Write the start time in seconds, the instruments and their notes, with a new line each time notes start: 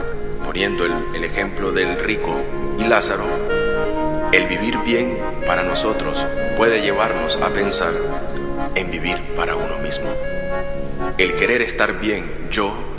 0.01 clarinet A#4
0.13 tuba G#1, clarinet G#4
0.38 accordion G#3 C#4 F4
0.59 tuba C#2, clarinet F4
0.86 accordion G#3 C#4 F4
1.10 tuba G#1
1.33 accordion G#3 C#4 F4
1.57 tuba C#2, euphonium G#3, clarinet G#4
1.81 accordion G#3 C#4 F4
1.95 clarinet A#4
2.06 tuba G#1, clarinet G#4
2.29 accordion G#3 C#4 F4
2.52 tuba C#2, clarinet F4
2.77 accordion G#3 C#4 F4
3.01 tuba G#1, clarinet F4
3.23 accordion G#3 C#4 F4, clarinet G#4
3.49 tuba G#1, euphonium D#4, clarinet A#4
3.72 accordion G#3 C4 D#4
3.85 clarinet G#4
3.96 tuba D#2, clarinet D#4
4.20 accordion G#3 C4 D#4, clarinet F4
4.44 tuba G#1, clarinet D#4
4.56 clarinet D#4
4.69 accordion G#3 C4 D#4
4.91 tuba C2, clarinet C5
5.17 accordion G#3 C4 D#4
5.41 tuba C#2, euphonium C#4, clarinet C#5
5.64 accordion G#3 C#4 F4
5.75 clarinet D#5
5.88 tuba G#1, clarinet C#5
6.14 accordion G#3 C#4 F4
6.36 tuba C#2, euphonium A#3, clarinet C#5
6.61 accordion G#3 C#4 F4
6.74 clarinet D#5
6.86 tuba G#1, clarinet C#5
7.10 accordion G#3 C#4 F4
7.34 tuba C#2, euphonium G#3, clarinet G#4
7.59 accordion G#3 C#4 F4
7.72 clarinet A#4
7.82 tuba G#1, clarinet G#4
8.08 accordion G#3 C#4 F4
8.20 clarinet F4
8.30 tuba C#2, euphonium C#4
8.34 clarinet F4
8.56 accordion G#3 C#4 F4
8.80 tuba G#1
9.05 accordion G#3 C#4 F4
9.29 tuba C#2, clarinet G#4
9.54 accordion G#3 C#4 E4
9.65 clarinet C#5
9.77 tuba C#2
10.01 accordion G#3 C#4 E4, clarinet C5
10.24 tuba F#2, clarinet C#5
10.49 accordion A3 C#4 F#4
10.74 tuba C#2
10.98 accordion A3 C#4 F#4
11.20 tuba D#2, clarinet A4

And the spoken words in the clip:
poniendo el, el ejemplo del rico y Lázaro, el vivir bien para nosotros puede llevarnos a pensar en vivir para uno mismo. El querer estar bien yo